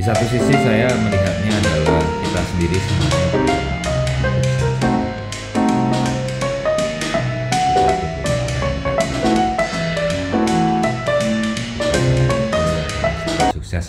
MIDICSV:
0, 0, Header, 1, 4, 480
1, 0, Start_track
1, 0, Tempo, 367647
1, 689, Time_signature, 4, 2, 24, 8
1, 17639, End_track
2, 0, Start_track
2, 0, Title_t, "Grand piano"
2, 0, Program_c, 0, 0
2, 0, Note_on_c, 0, 78, 88
2, 159, Note_off_c, 0, 78, 0
2, 205, Note_on_c, 0, 76, 77
2, 513, Note_on_c, 0, 57, 58
2, 517, Note_on_c, 0, 60, 54
2, 520, Note_on_c, 0, 62, 54
2, 523, Note_on_c, 0, 67, 66
2, 654, Note_off_c, 0, 76, 0
2, 699, Note_on_c, 0, 77, 93
2, 1136, Note_off_c, 0, 57, 0
2, 1138, Note_off_c, 0, 60, 0
2, 1140, Note_off_c, 0, 62, 0
2, 1141, Note_off_c, 0, 67, 0
2, 1465, Note_on_c, 0, 74, 82
2, 1501, Note_off_c, 0, 77, 0
2, 1916, Note_off_c, 0, 74, 0
2, 2147, Note_on_c, 0, 72, 75
2, 2213, Note_off_c, 0, 72, 0
2, 2434, Note_on_c, 0, 70, 89
2, 2438, Note_on_c, 0, 58, 61
2, 2440, Note_on_c, 0, 61, 57
2, 2446, Note_on_c, 0, 65, 57
2, 2459, Note_on_c, 0, 69, 68
2, 2597, Note_off_c, 0, 58, 0
2, 2599, Note_off_c, 0, 61, 0
2, 2601, Note_off_c, 0, 65, 0
2, 2608, Note_off_c, 0, 69, 0
2, 4074, Note_on_c, 0, 73, 75
2, 4105, Note_off_c, 0, 70, 0
2, 4343, Note_on_c, 0, 56, 66
2, 4350, Note_on_c, 0, 60, 61
2, 4352, Note_on_c, 0, 63, 64
2, 4363, Note_on_c, 0, 67, 73
2, 4512, Note_off_c, 0, 56, 0
2, 4515, Note_off_c, 0, 60, 0
2, 4516, Note_off_c, 0, 63, 0
2, 4522, Note_off_c, 0, 67, 0
2, 4547, Note_on_c, 0, 77, 87
2, 4560, Note_off_c, 0, 73, 0
2, 5036, Note_on_c, 0, 75, 78
2, 5037, Note_off_c, 0, 77, 0
2, 5474, Note_off_c, 0, 75, 0
2, 5532, Note_on_c, 0, 72, 79
2, 6009, Note_off_c, 0, 72, 0
2, 6021, Note_on_c, 0, 70, 69
2, 6087, Note_off_c, 0, 70, 0
2, 6287, Note_on_c, 0, 57, 70
2, 6293, Note_on_c, 0, 60, 65
2, 6303, Note_on_c, 0, 66, 75
2, 6306, Note_on_c, 0, 63, 63
2, 6309, Note_on_c, 0, 72, 73
2, 6444, Note_off_c, 0, 57, 0
2, 6447, Note_off_c, 0, 60, 0
2, 6453, Note_off_c, 0, 66, 0
2, 6454, Note_off_c, 0, 63, 0
2, 7241, Note_on_c, 0, 57, 67
2, 7247, Note_on_c, 0, 60, 57
2, 7252, Note_on_c, 0, 63, 62
2, 7257, Note_on_c, 0, 66, 73
2, 7690, Note_off_c, 0, 57, 0
2, 7693, Note_off_c, 0, 60, 0
2, 7696, Note_off_c, 0, 63, 0
2, 7698, Note_off_c, 0, 66, 0
2, 7715, Note_on_c, 0, 57, 53
2, 7719, Note_on_c, 0, 60, 46
2, 7725, Note_on_c, 0, 75, 70
2, 7729, Note_on_c, 0, 63, 50
2, 7733, Note_on_c, 0, 66, 63
2, 7790, Note_off_c, 0, 75, 0
2, 7861, Note_off_c, 0, 72, 0
2, 7878, Note_off_c, 0, 57, 0
2, 7880, Note_off_c, 0, 60, 0
2, 7885, Note_off_c, 0, 63, 0
2, 7887, Note_off_c, 0, 66, 0
2, 7898, Note_on_c, 0, 72, 62
2, 8383, Note_on_c, 0, 73, 82
2, 8393, Note_off_c, 0, 72, 0
2, 8688, Note_on_c, 0, 75, 91
2, 8691, Note_off_c, 0, 73, 0
2, 9322, Note_on_c, 0, 76, 76
2, 9361, Note_off_c, 0, 75, 0
2, 9775, Note_off_c, 0, 76, 0
2, 9812, Note_on_c, 0, 78, 81
2, 10123, Note_on_c, 0, 55, 75
2, 10124, Note_on_c, 0, 59, 68
2, 10131, Note_on_c, 0, 62, 70
2, 10134, Note_on_c, 0, 66, 82
2, 10281, Note_off_c, 0, 55, 0
2, 10281, Note_off_c, 0, 59, 0
2, 10285, Note_off_c, 0, 62, 0
2, 10286, Note_off_c, 0, 66, 0
2, 10286, Note_on_c, 0, 76, 83
2, 10308, Note_off_c, 0, 78, 0
2, 10737, Note_off_c, 0, 76, 0
2, 10761, Note_on_c, 0, 74, 77
2, 11256, Note_on_c, 0, 73, 79
2, 11262, Note_off_c, 0, 74, 0
2, 11324, Note_off_c, 0, 73, 0
2, 11557, Note_on_c, 0, 73, 77
2, 11724, Note_on_c, 0, 76, 82
2, 11740, Note_off_c, 0, 73, 0
2, 12048, Note_on_c, 0, 59, 67
2, 12050, Note_on_c, 0, 57, 68
2, 12062, Note_on_c, 0, 64, 61
2, 12068, Note_on_c, 0, 66, 80
2, 12202, Note_off_c, 0, 59, 0
2, 12203, Note_off_c, 0, 57, 0
2, 12209, Note_off_c, 0, 64, 0
2, 12212, Note_off_c, 0, 66, 0
2, 12223, Note_off_c, 0, 76, 0
2, 12231, Note_on_c, 0, 78, 97
2, 12297, Note_off_c, 0, 78, 0
2, 12514, Note_on_c, 0, 76, 105
2, 13008, Note_off_c, 0, 76, 0
2, 13010, Note_on_c, 0, 74, 86
2, 13478, Note_on_c, 0, 57, 68
2, 13488, Note_on_c, 0, 59, 64
2, 13493, Note_on_c, 0, 66, 76
2, 13499, Note_on_c, 0, 64, 63
2, 13661, Note_on_c, 0, 78, 83
2, 13680, Note_off_c, 0, 74, 0
2, 14098, Note_off_c, 0, 57, 0
2, 14103, Note_off_c, 0, 59, 0
2, 14106, Note_off_c, 0, 66, 0
2, 14109, Note_off_c, 0, 64, 0
2, 14149, Note_on_c, 0, 76, 91
2, 14151, Note_off_c, 0, 78, 0
2, 14451, Note_off_c, 0, 76, 0
2, 14461, Note_on_c, 0, 74, 103
2, 15060, Note_off_c, 0, 74, 0
2, 15405, Note_on_c, 0, 74, 78
2, 15566, Note_off_c, 0, 74, 0
2, 15579, Note_on_c, 0, 56, 57
2, 15579, Note_on_c, 0, 62, 55
2, 15584, Note_on_c, 0, 60, 50
2, 15588, Note_on_c, 0, 72, 75
2, 15596, Note_on_c, 0, 65, 60
2, 16051, Note_on_c, 0, 73, 89
2, 16055, Note_off_c, 0, 56, 0
2, 16055, Note_off_c, 0, 62, 0
2, 16058, Note_off_c, 0, 60, 0
2, 16064, Note_off_c, 0, 65, 0
2, 16074, Note_off_c, 0, 72, 0
2, 16358, Note_on_c, 0, 75, 106
2, 16362, Note_off_c, 0, 73, 0
2, 16802, Note_off_c, 0, 75, 0
2, 17023, Note_on_c, 0, 76, 89
2, 17464, Note_off_c, 0, 76, 0
2, 17482, Note_on_c, 0, 56, 64
2, 17487, Note_on_c, 0, 59, 61
2, 17493, Note_on_c, 0, 78, 88
2, 17496, Note_on_c, 0, 61, 58
2, 17504, Note_on_c, 0, 63, 71
2, 17639, Note_off_c, 0, 56, 0
2, 17639, Note_off_c, 0, 59, 0
2, 17639, Note_off_c, 0, 61, 0
2, 17639, Note_off_c, 0, 63, 0
2, 17639, Note_off_c, 0, 78, 0
2, 17639, End_track
3, 0, Start_track
3, 0, Title_t, "Upright bass"
3, 0, Program_c, 1, 32
3, 0, Note_on_c, 1, 37, 77
3, 636, Note_off_c, 1, 37, 0
3, 689, Note_on_c, 1, 41, 74
3, 1603, Note_off_c, 1, 41, 0
3, 1650, Note_on_c, 1, 38, 78
3, 2098, Note_off_c, 1, 38, 0
3, 2118, Note_on_c, 1, 38, 74
3, 2572, Note_off_c, 1, 38, 0
3, 2611, Note_on_c, 1, 31, 78
3, 3059, Note_off_c, 1, 31, 0
3, 3100, Note_on_c, 1, 34, 75
3, 3545, Note_off_c, 1, 34, 0
3, 3570, Note_on_c, 1, 36, 77
3, 4486, Note_off_c, 1, 36, 0
3, 4539, Note_on_c, 1, 41, 77
3, 4985, Note_off_c, 1, 41, 0
3, 5022, Note_on_c, 1, 48, 75
3, 5467, Note_off_c, 1, 48, 0
3, 5488, Note_on_c, 1, 36, 76
3, 6405, Note_off_c, 1, 36, 0
3, 6453, Note_on_c, 1, 32, 72
3, 7368, Note_off_c, 1, 32, 0
3, 7419, Note_on_c, 1, 36, 76
3, 8331, Note_off_c, 1, 36, 0
3, 8375, Note_on_c, 1, 37, 72
3, 8842, Note_off_c, 1, 37, 0
3, 8852, Note_on_c, 1, 39, 86
3, 9320, Note_off_c, 1, 39, 0
3, 9333, Note_on_c, 1, 35, 83
3, 9800, Note_off_c, 1, 35, 0
3, 9815, Note_on_c, 1, 37, 90
3, 10281, Note_off_c, 1, 37, 0
3, 10297, Note_on_c, 1, 40, 75
3, 10762, Note_off_c, 1, 40, 0
3, 10773, Note_on_c, 1, 35, 85
3, 11239, Note_off_c, 1, 35, 0
3, 11256, Note_on_c, 1, 33, 78
3, 11720, Note_off_c, 1, 33, 0
3, 11747, Note_on_c, 1, 37, 95
3, 12206, Note_off_c, 1, 37, 0
3, 12218, Note_on_c, 1, 38, 78
3, 12681, Note_off_c, 1, 38, 0
3, 12699, Note_on_c, 1, 40, 92
3, 13161, Note_off_c, 1, 40, 0
3, 13179, Note_on_c, 1, 42, 83
3, 13641, Note_off_c, 1, 42, 0
3, 13659, Note_on_c, 1, 40, 90
3, 14121, Note_off_c, 1, 40, 0
3, 14136, Note_on_c, 1, 47, 80
3, 14599, Note_off_c, 1, 47, 0
3, 14618, Note_on_c, 1, 45, 86
3, 15080, Note_off_c, 1, 45, 0
3, 15094, Note_on_c, 1, 46, 76
3, 15558, Note_off_c, 1, 46, 0
3, 15575, Note_on_c, 1, 48, 84
3, 16039, Note_off_c, 1, 48, 0
3, 16050, Note_on_c, 1, 45, 76
3, 16516, Note_off_c, 1, 45, 0
3, 16524, Note_on_c, 1, 44, 85
3, 16993, Note_off_c, 1, 44, 0
3, 17002, Note_on_c, 1, 40, 78
3, 17473, Note_off_c, 1, 40, 0
3, 17483, Note_on_c, 1, 39, 93
3, 17639, Note_off_c, 1, 39, 0
3, 17639, End_track
4, 0, Start_track
4, 0, Title_t, "Drums"
4, 193, Note_on_c, 9, 44, 51
4, 193, Note_on_c, 9, 51, 61
4, 323, Note_off_c, 9, 44, 0
4, 323, Note_off_c, 9, 51, 0
4, 684, Note_on_c, 9, 51, 53
4, 687, Note_on_c, 9, 36, 28
4, 815, Note_off_c, 9, 51, 0
4, 818, Note_off_c, 9, 36, 0
4, 1164, Note_on_c, 9, 44, 47
4, 1164, Note_on_c, 9, 51, 57
4, 1294, Note_off_c, 9, 44, 0
4, 1294, Note_off_c, 9, 51, 0
4, 1462, Note_on_c, 9, 51, 39
4, 1593, Note_off_c, 9, 51, 0
4, 1648, Note_on_c, 9, 51, 51
4, 1656, Note_on_c, 9, 36, 31
4, 1779, Note_off_c, 9, 51, 0
4, 1786, Note_off_c, 9, 36, 0
4, 1949, Note_on_c, 9, 38, 50
4, 2080, Note_off_c, 9, 38, 0
4, 2132, Note_on_c, 9, 44, 50
4, 2132, Note_on_c, 9, 51, 64
4, 2262, Note_off_c, 9, 44, 0
4, 2262, Note_off_c, 9, 51, 0
4, 2426, Note_on_c, 9, 51, 40
4, 2556, Note_off_c, 9, 51, 0
4, 2617, Note_on_c, 9, 36, 30
4, 2617, Note_on_c, 9, 51, 49
4, 2747, Note_off_c, 9, 51, 0
4, 2748, Note_off_c, 9, 36, 0
4, 2912, Note_on_c, 9, 38, 44
4, 3042, Note_off_c, 9, 38, 0
4, 3089, Note_on_c, 9, 44, 47
4, 3089, Note_on_c, 9, 51, 55
4, 3220, Note_off_c, 9, 44, 0
4, 3220, Note_off_c, 9, 51, 0
4, 3405, Note_on_c, 9, 51, 41
4, 3535, Note_off_c, 9, 51, 0
4, 3577, Note_on_c, 9, 51, 55
4, 3580, Note_on_c, 9, 36, 29
4, 3707, Note_off_c, 9, 51, 0
4, 3711, Note_off_c, 9, 36, 0
4, 3744, Note_on_c, 9, 38, 26
4, 3874, Note_off_c, 9, 38, 0
4, 3910, Note_on_c, 9, 38, 39
4, 4040, Note_off_c, 9, 38, 0
4, 4059, Note_on_c, 9, 44, 51
4, 4059, Note_on_c, 9, 51, 57
4, 4190, Note_off_c, 9, 44, 0
4, 4190, Note_off_c, 9, 51, 0
4, 4533, Note_on_c, 9, 51, 54
4, 4535, Note_on_c, 9, 38, 34
4, 4540, Note_on_c, 9, 36, 31
4, 4663, Note_off_c, 9, 51, 0
4, 4666, Note_off_c, 9, 38, 0
4, 4670, Note_off_c, 9, 36, 0
4, 4841, Note_on_c, 9, 36, 50
4, 4972, Note_off_c, 9, 36, 0
4, 5007, Note_on_c, 9, 44, 49
4, 5007, Note_on_c, 9, 51, 58
4, 5138, Note_off_c, 9, 44, 0
4, 5138, Note_off_c, 9, 51, 0
4, 5311, Note_on_c, 9, 51, 55
4, 5442, Note_off_c, 9, 51, 0
4, 5497, Note_on_c, 9, 36, 29
4, 5628, Note_off_c, 9, 36, 0
4, 5787, Note_on_c, 9, 51, 56
4, 5917, Note_off_c, 9, 51, 0
4, 5977, Note_on_c, 9, 44, 61
4, 6107, Note_off_c, 9, 44, 0
4, 6285, Note_on_c, 9, 51, 64
4, 6286, Note_on_c, 9, 36, 69
4, 6416, Note_off_c, 9, 36, 0
4, 6416, Note_off_c, 9, 51, 0
4, 6766, Note_on_c, 9, 36, 50
4, 6896, Note_off_c, 9, 36, 0
4, 6947, Note_on_c, 9, 44, 55
4, 6947, Note_on_c, 9, 51, 53
4, 7078, Note_off_c, 9, 44, 0
4, 7078, Note_off_c, 9, 51, 0
4, 7246, Note_on_c, 9, 51, 40
4, 7377, Note_off_c, 9, 51, 0
4, 7421, Note_on_c, 9, 51, 57
4, 7423, Note_on_c, 9, 36, 31
4, 7552, Note_off_c, 9, 51, 0
4, 7554, Note_off_c, 9, 36, 0
4, 7725, Note_on_c, 9, 38, 50
4, 7856, Note_off_c, 9, 38, 0
4, 7905, Note_on_c, 9, 44, 56
4, 7905, Note_on_c, 9, 51, 60
4, 8036, Note_off_c, 9, 44, 0
4, 8036, Note_off_c, 9, 51, 0
4, 8202, Note_on_c, 9, 51, 41
4, 8333, Note_off_c, 9, 51, 0
4, 8370, Note_on_c, 9, 51, 56
4, 8379, Note_on_c, 9, 36, 17
4, 8501, Note_off_c, 9, 51, 0
4, 8510, Note_off_c, 9, 36, 0
4, 8856, Note_on_c, 9, 44, 44
4, 8856, Note_on_c, 9, 51, 60
4, 8860, Note_on_c, 9, 36, 22
4, 8986, Note_off_c, 9, 44, 0
4, 8986, Note_off_c, 9, 51, 0
4, 8990, Note_off_c, 9, 36, 0
4, 9154, Note_on_c, 9, 51, 65
4, 9157, Note_on_c, 9, 38, 35
4, 9285, Note_off_c, 9, 51, 0
4, 9288, Note_off_c, 9, 38, 0
4, 9340, Note_on_c, 9, 36, 22
4, 9470, Note_off_c, 9, 36, 0
4, 9818, Note_on_c, 9, 36, 25
4, 9820, Note_on_c, 9, 44, 62
4, 9820, Note_on_c, 9, 51, 68
4, 9949, Note_off_c, 9, 36, 0
4, 9951, Note_off_c, 9, 44, 0
4, 9951, Note_off_c, 9, 51, 0
4, 10125, Note_on_c, 9, 38, 33
4, 10255, Note_off_c, 9, 38, 0
4, 10299, Note_on_c, 9, 51, 59
4, 10300, Note_on_c, 9, 36, 24
4, 10430, Note_off_c, 9, 36, 0
4, 10430, Note_off_c, 9, 51, 0
4, 10780, Note_on_c, 9, 44, 58
4, 10780, Note_on_c, 9, 51, 66
4, 10781, Note_on_c, 9, 36, 20
4, 10910, Note_off_c, 9, 44, 0
4, 10910, Note_off_c, 9, 51, 0
4, 10911, Note_off_c, 9, 36, 0
4, 11073, Note_on_c, 9, 51, 63
4, 11204, Note_off_c, 9, 51, 0
4, 11263, Note_on_c, 9, 36, 19
4, 11394, Note_off_c, 9, 36, 0
4, 11746, Note_on_c, 9, 36, 20
4, 11754, Note_on_c, 9, 44, 62
4, 11754, Note_on_c, 9, 51, 67
4, 11877, Note_off_c, 9, 36, 0
4, 11885, Note_off_c, 9, 44, 0
4, 11885, Note_off_c, 9, 51, 0
4, 11910, Note_on_c, 9, 38, 30
4, 12040, Note_off_c, 9, 38, 0
4, 12062, Note_on_c, 9, 38, 41
4, 12192, Note_off_c, 9, 38, 0
4, 12218, Note_on_c, 9, 51, 55
4, 12224, Note_on_c, 9, 36, 22
4, 12348, Note_off_c, 9, 51, 0
4, 12354, Note_off_c, 9, 36, 0
4, 12521, Note_on_c, 9, 49, 76
4, 12524, Note_on_c, 9, 36, 85
4, 12651, Note_off_c, 9, 49, 0
4, 12655, Note_off_c, 9, 36, 0
4, 12702, Note_on_c, 9, 44, 48
4, 12833, Note_off_c, 9, 44, 0
4, 13012, Note_on_c, 9, 51, 44
4, 13142, Note_off_c, 9, 51, 0
4, 13185, Note_on_c, 9, 51, 55
4, 13186, Note_on_c, 9, 36, 19
4, 13316, Note_off_c, 9, 36, 0
4, 13316, Note_off_c, 9, 51, 0
4, 13667, Note_on_c, 9, 36, 23
4, 13672, Note_on_c, 9, 44, 64
4, 13672, Note_on_c, 9, 51, 71
4, 13798, Note_off_c, 9, 36, 0
4, 13803, Note_off_c, 9, 44, 0
4, 13803, Note_off_c, 9, 51, 0
4, 14142, Note_on_c, 9, 51, 55
4, 14143, Note_on_c, 9, 36, 23
4, 14272, Note_off_c, 9, 51, 0
4, 14273, Note_off_c, 9, 36, 0
4, 14443, Note_on_c, 9, 36, 64
4, 14446, Note_on_c, 9, 51, 48
4, 14574, Note_off_c, 9, 36, 0
4, 14577, Note_off_c, 9, 51, 0
4, 14623, Note_on_c, 9, 36, 25
4, 14627, Note_on_c, 9, 44, 59
4, 14627, Note_on_c, 9, 51, 67
4, 14754, Note_off_c, 9, 36, 0
4, 14757, Note_off_c, 9, 44, 0
4, 14757, Note_off_c, 9, 51, 0
4, 14926, Note_on_c, 9, 51, 45
4, 15057, Note_off_c, 9, 51, 0
4, 15100, Note_on_c, 9, 36, 25
4, 15101, Note_on_c, 9, 51, 59
4, 15231, Note_off_c, 9, 36, 0
4, 15232, Note_off_c, 9, 51, 0
4, 15409, Note_on_c, 9, 38, 34
4, 15539, Note_off_c, 9, 38, 0
4, 15579, Note_on_c, 9, 36, 22
4, 15584, Note_on_c, 9, 44, 58
4, 15584, Note_on_c, 9, 51, 76
4, 15709, Note_off_c, 9, 36, 0
4, 15714, Note_off_c, 9, 44, 0
4, 15714, Note_off_c, 9, 51, 0
4, 15885, Note_on_c, 9, 51, 43
4, 16016, Note_off_c, 9, 51, 0
4, 16056, Note_on_c, 9, 36, 18
4, 16061, Note_on_c, 9, 51, 59
4, 16186, Note_off_c, 9, 36, 0
4, 16192, Note_off_c, 9, 51, 0
4, 16353, Note_on_c, 9, 36, 85
4, 16353, Note_on_c, 9, 49, 76
4, 16484, Note_off_c, 9, 36, 0
4, 16484, Note_off_c, 9, 49, 0
4, 16528, Note_on_c, 9, 44, 59
4, 16658, Note_off_c, 9, 44, 0
4, 16831, Note_on_c, 9, 51, 65
4, 16961, Note_off_c, 9, 51, 0
4, 17007, Note_on_c, 9, 36, 25
4, 17137, Note_off_c, 9, 36, 0
4, 17316, Note_on_c, 9, 38, 49
4, 17446, Note_off_c, 9, 38, 0
4, 17490, Note_on_c, 9, 36, 22
4, 17491, Note_on_c, 9, 44, 54
4, 17491, Note_on_c, 9, 51, 72
4, 17621, Note_off_c, 9, 36, 0
4, 17621, Note_off_c, 9, 44, 0
4, 17621, Note_off_c, 9, 51, 0
4, 17639, End_track
0, 0, End_of_file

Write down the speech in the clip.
satu sisi saya melihatnya adalah kita sendiri semuanya adalah orang-orang yang sukses gitu. Kita itu bukan orang yang gagal. Kegagalan itu adalah sebuah sukses